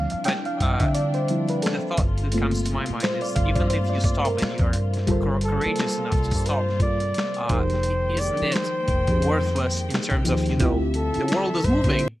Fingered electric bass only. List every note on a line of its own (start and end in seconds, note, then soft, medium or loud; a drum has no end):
0.14 muted fingered electric bass stroke soft
0.62 0.79 G2 medium
0.81 1.60 D3 medium
1.99 2.77 G1 loud
2.90 muted fingered electric bass stroke soft
3.38 3.55 G1 medium
3.57 4.36 G2 medium
4.42 muted fingered electric bass stroke soft
4.61 4.76 F2 medium
4.76 5.06 G2 medium
5.10 5.57 G1 loud
5.66 muted fingered electric bass stroke soft
6.13 6.30 C2 medium
6.33 7.12 G2 medium
7.51 8.29 F1 medium
8.42 muted fingered electric bass stroke soft
8.89 9.06 F1 medium
9.09 9.88 F2 loud
10.28 10.57 D#2 medium
10.62 11.09 D2 loud
11.17 muted fingered electric bass stroke soft
11.66 11.82 G2 medium
11.85 12.08 D3 medium